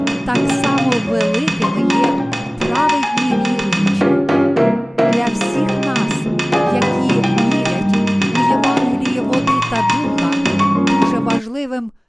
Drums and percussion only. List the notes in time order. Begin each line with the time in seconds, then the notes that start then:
0.07 high conga, low conga, high timbale
0.22 high conga
0.35 high conga, high timbale, low timbale
0.50 high timbale
0.64 high conga, high timbale
0.78 high conga, high timbale
0.92 high conga, high timbale
1.06 high conga
1.20 high conga, high timbale
1.34 high conga, high timbale
1.47 high conga, high timbale
1.62 high conga, high timbale
1.76 high conga
1.90 high conga, high timbale
2.04 high conga, high timbale
2.18 high conga
2.32 high conga, low conga, high timbale
2.46 high conga, low conga
2.60 high conga, high timbale, low timbale
2.75 high timbale
2.89 high conga, high timbale
3.03 high conga, high timbale
3.17 high conga, high timbale
3.31 high conga
3.45 high conga, high timbale
3.59 high conga, high timbale
3.73 high conga, high timbale
3.86 high conga, high timbale
4.01 high conga, high timbale
4.29 high conga, high timbale
4.56 high conga, high timbale
4.99 high conga, high timbale
5.13 high conga, high timbale
5.27 high conga, high timbale
5.41 high conga, high timbale
5.54 high conga
5.69 high conga, high timbale
5.82 high conga, high timbale
5.96 high conga, high timbale
6.11 high conga, high timbale
6.25 high conga
6.38 high conga, high timbale
6.52 high conga, high timbale
6.67 high conga
6.82 high conga, low conga, high timbale
6.96 high conga, low conga
7.09 high conga, high timbale, low timbale
7.23 high conga, high timbale
7.38 high timbale
7.52 high timbale
7.65 high conga, high timbale
7.79 high conga
7.93 high conga, high timbale
8.07 high conga, high timbale
8.21 high conga, high timbale
8.35 high conga, high timbale
8.50 high conga
8.63 high conga, high timbale
8.77 high conga, high timbale
8.91 high conga
9.05 high conga, low conga, high timbale
9.20 high conga
9.33 high conga, high timbale
9.47 high conga, high timbale
9.62 high conga, high timbale
9.76 high conga, high timbale
9.90 high conga, high timbale
10.04 high conga
10.18 high conga, high timbale
10.32 high conga, high timbale
10.46 high conga, high timbale, low timbale
10.59 high conga, high timbale
10.75 high conga
10.87 high conga, high timbale
11.02 high conga, high timbale
11.16 high conga
11.30 high conga, low conga, high timbale